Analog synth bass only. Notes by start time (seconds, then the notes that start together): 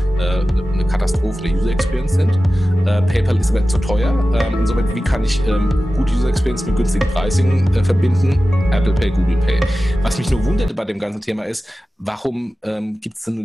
Already playing: F#1
1.47 E1
2.12 F#2
3.42 A1
4.73 F#1
5.06 F#1
6.68 E1
7.34 F#2
8.64 A1
9.95 F#1
10.27 F#1